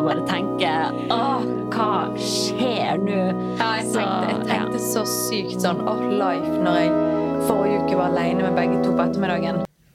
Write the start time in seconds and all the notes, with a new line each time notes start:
Already playing: B1 D#4 F#4 B4 D#5
0.16 C#4
1.08 B3 F#4 B4 D#5
1.54 G#3
2.88 B1 F#3 F#4 B4 D#5
3.74 A3 F#4 B4 D#5
5.51 F#3 F#4 B4 D#5
5.75 A3
5.95 B3
6.18 C#4
6.39 E2 D#4 G#4 B4 E5
7.27 C#4
8.19 B3 G4 C#5 E5
9.11 G3 G4 C#5 E5